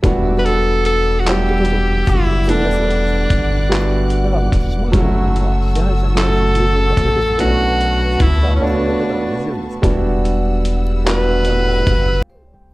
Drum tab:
HH |xxxxxx|xxxxxx|xxxxxx|xxx---|
CP |---x--|---x--|---x--|------|
BD |o----o|--o--o|o----o|--o---|

HH |xxxxxx|
CP |---x--|
BD |o----o|